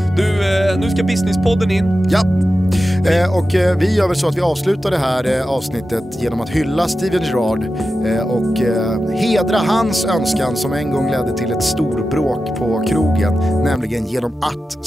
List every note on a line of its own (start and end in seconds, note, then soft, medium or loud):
0.00 1.54 E2 medium
0.00 4.09 F#2 medium
0.00 4.10 F#3 medium
0.00 13.76 A3 medium
0.00 13.76 F#4 medium
0.00 13.76 C#5 medium
0.00 13.76 F#5 medium
0.76 7.19 C#4 medium
4.11 13.76 F#2 medium
4.11 10.54 C#3 soft
4.11 13.76 F#3 medium
4.11 13.76 C#4 medium
13.02 13.76 E2 medium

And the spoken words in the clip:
Du, eh, nu ska Businesspodden in. Ja, eh, och eh, vi gör väl så att vi avslutar det här eh, avsnittet genom att hylla Steven Gerrard eh, och hedra hans önskan som en gång ledde till ett storbråk på krogen, nämligen genom att